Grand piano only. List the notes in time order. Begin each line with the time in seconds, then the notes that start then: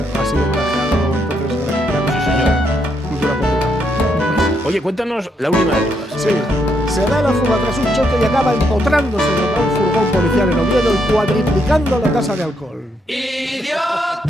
Already playing: B3 B4 D5
0.35 G3 G4 G5
0.73 B3 B4 D5
0.92 G3 G4 G5
1.31 G3 G4 G5
1.50 B3 B4 D5
1.89 G3 G4 G5
2.26 C#4 C#5 E5
2.65 D3 D4 D5
3.04 F#3 F#4 A4
3.42 D#3 D#4 D#5
3.80 F#3 F#4 A4
4.00 D#3 D#4 D#5
4.38 D4 E4 G4
5.53 E4 G4 A4
5.72 E4 G4 A4
6.11 D3 D4 D5
6.30 F#3 F#4 A4
6.49 D3 D4 D5
6.87 F#3 F#4 A4
7.26 B2 B3 B4
7.46 B2 B3 B4
7.85 D3 D4 F#4
8.23 B2 B3 B4
8.41 D3 D4 F#4
8.79 F#3 F#4 A4
9.18 D3 D4 D5
9.37 F#3 F#4 A4
9.57 D3 D4 D5
9.94 F#3 F#4 A4
10.32 B2 B3 B4
10.53 B2 B3 B4
10.90 D3 D4 F#4
11.29 B2 B3 B4
11.48 D3 D4 F#4
11.86 F#3 F#4 A4
12.05 D3 A3 C#4 D4 F#4 A4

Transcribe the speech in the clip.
ha sido homenajeado entonces gra- grandemente Sí, señor. en la cultura popular. Bueno, oye, cuéntanos la última de todas. Sí. Venga. Se da la fuga tras un choque y acaba empotrándose contra un furgón policial en Oviedo y cuadriplicando la tasa de alcohol.